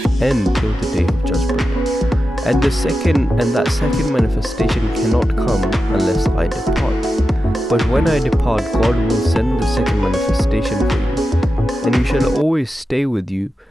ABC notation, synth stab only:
X:1
M:4/4
L:1/16
Q:"Swing 16ths" 1/4=116
K:A
V:1 name="Synth stab"
[B,CG] z2 [B,CF]3 [B,CG] z2 [B,CG]2 [B,CG]2 [B,CB]3 | [B,CG] z2 [B,CF]3 [B,CG] z2 [B,CG]2 [B,CG]2 [B,CB]3 | [A,EF] z2 [A,EF]3 [A,EF] z2 [A,EF]2 [A,EF]2 [A,EA]3 | [A,EF] z2 [A,EF]3 [A,EF] z2 [A,EF]2 [A,EF]2 [A,EA]3 |
[B,CG] z2 [B,CF]3 [B,CG] z2 [B,CG]2 [B,CG]2 [B,CB]3 | [B,CG] z2 [B,CF]3 [B,CG] z2 [B,CG]2 [B,CG]2 [B,CB]3 |]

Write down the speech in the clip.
end till the day of judgment. And the second and that second manifestation cannot come unless I depart. But when I depart, God will send the second manifestation for you, and you shall always stay with you,